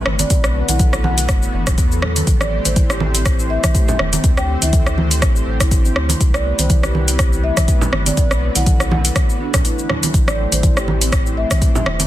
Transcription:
Already playing: E3 C4 G4 B4
0.06 G1 A3, cross-stick, high conga
0.19 C4 D5, closed hi-hat, high conga, cabasa
0.30 B1 D3 A3 B3 F#4, kick, closed hi-hat, high conga, cabasa
0.44 A3, cross-stick, cabasa
0.69 B1 E4 F#5, closed hi-hat, high conga, cabasa
0.79 A4, kick, closed hi-hat, mid tom, cabasa
0.93 cross-stick, cabasa
1.04 A3 F#5, mid tom, high conga
1.18 closed hi-hat, cabasa
1.29 F#1, kick, cross-stick, closed hi-hat, cabasa
1.42 B3, cabasa
1.53 F#1 E3
1.67 kick, cross-stick, closed hi-hat, low conga, cabasa
1.78 E2 B3, kick, closed hi-hat, cabasa
1.91 A4, cabasa
2.02 A4, cross-stick, low conga
2.16 F#3, closed hi-hat, high conga, cabasa
2.27 A1 E3 C4 G4 C5, kick, closed hi-hat, high conga, cabasa
2.41 D5, cross-stick, cabasa
2.52 A3
2.65 A1 C5, closed hi-hat, high conga, cabasa
2.76 E4, kick, closed hi-hat, mid tom, cabasa
2.90 G4, cross-stick, cabasa
3.00 high conga
3.15 C4, closed hi-hat, cabasa
3.26 kick, cross-stick, closed hi-hat, cabasa
3.39 E4, cabasa
3.50 A3 E5
3.64 kick, cross-stick, closed hi-hat, mid tom, cabasa
3.75 A3, kick, closed hi-hat, cabasa
3.88 E5, low conga, cabasa
3.99 E1 A3, cross-stick, high conga
4.13 C4, closed hi-hat, high conga, cabasa
4.24 D2 D3 C5, kick, closed hi-hat, high conga, cabasa
4.37 A3 G5, cross-stick, cabasa
4.62 D2 E4 E5, closed hi-hat, high conga, cabasa
4.73 A4, kick, closed hi-hat, mid tom, cabasa
4.87 cross-stick, cabasa
4.98 A3, mid tom, high conga
5.11 closed hi-hat, cabasa
5.22 A1 A3, kick, cross-stick, closed hi-hat, cabasa
5.36 C4, cabasa
5.47 A1
5.60 E4, kick, cross-stick, closed hi-hat, cabasa
5.71 kick, closed hi-hat, cabasa
5.85 C4, cabasa
5.96 D2 A3, cross-stick
6.09 closed hi-hat, high conga, cabasa
6.20 C2 E3 A3 B3 B4, kick, closed hi-hat, high conga, cabasa
6.34 D5, cross-stick, cabasa
6.45 A3
6.59 C2 C5, closed hi-hat, high conga, cabasa
6.70 E4, kick, closed hi-hat, mid tom, cabasa
6.83 G4, cross-stick, cabasa
6.95 high conga
7.08 C4, closed hi-hat, cabasa
7.19 kick, cross-stick, closed hi-hat, cabasa
7.33 E4, cabasa
7.44 A3 E5
7.57 kick, cross-stick, closed hi-hat, mid tom, cabasa
7.68 A3, kick, closed hi-hat, cabasa
7.81 low conga, cabasa
7.93 G1 A3, cross-stick, high conga
8.06 C4 D5, closed hi-hat, high conga, cabasa
8.17 B1 D3 A3 F#4, kick, closed hi-hat, high conga, cabasa
8.31 A3, cross-stick, cabasa
8.55 B1 E4 F#5, closed hi-hat, high conga, cabasa
8.66 A4, kick, closed hi-hat, mid tom, cabasa
8.80 cross-stick, cabasa
8.91 A3 F#5, mid tom, high conga, low conga
9.05 closed hi-hat, cabasa
9.16 A3, kick, cross-stick, closed hi-hat, high conga, cabasa
9.29 B3, cabasa
9.40 D4
9.54 D2, kick, cross-stick, closed hi-hat, low conga, cabasa
9.65 E4, closed hi-hat, cabasa
9.79 E3, cabasa
9.90 cross-stick, high conga, low conga
10.03 F#3, closed hi-hat, high conga, cabasa
10.14 A1 E3 A3 C4 G4 C5, kick, closed hi-hat, high conga, cabasa
10.28 D5, cross-stick, cabasa
10.39 A3
10.52 A1 C5, closed hi-hat, high conga, cabasa
10.63 E4, kick, closed hi-hat, mid tom, cabasa
10.77 G4, cross-stick, cabasa
10.88 high conga
11.01 C4, closed hi-hat, cabasa
11.12 kick, cross-stick, closed hi-hat, cabasa
11.26 E4, cabasa
11.37 A3 E5
11.51 kick, cross-stick, closed hi-hat, mid tom, cabasa
11.62 A3, kick, closed hi-hat, cabasa
11.75 E5, low conga, cabasa
11.86 E1 A3, cross-stick, high conga
11.99 C4, closed hi-hat, high conga, cabasa

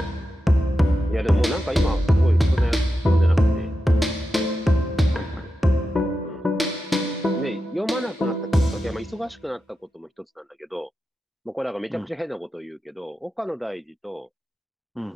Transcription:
Already playing: G3 E4 C5
0.00 cross-stick
0.47 C2 G3 E4 C5, kick
0.79 B1 F#3 D4 B4, kick
1.29 B1 F#3 D4 B4, kick
1.44 snare
1.76 F#1 F#3 D4 B4, kick, snare
2.08 E2 G3 E4 B4, kick
2.41 kick, snare
2.58 B1, cross-stick
2.73 snare
3.05 E2 G3 E4 B4
3.38 A3 E4 C5, kick
3.87 A3 E4 C5, kick
4.02 snare
4.34 A3 E4 C5, snare
4.66 G3 E4 C5, kick
4.99 kick, snare
5.16 cross-stick
5.63 G3 E4 C5, kick
5.95 F#3 D4 B4
6.45 F#3 D4 B4
6.60 snare
6.92 F#3 D4 B4, snare
7.24 G3 E4 B4
7.89 snare
8.21 G3 E4 B4
8.53 G3 E4 B4, kick, crash

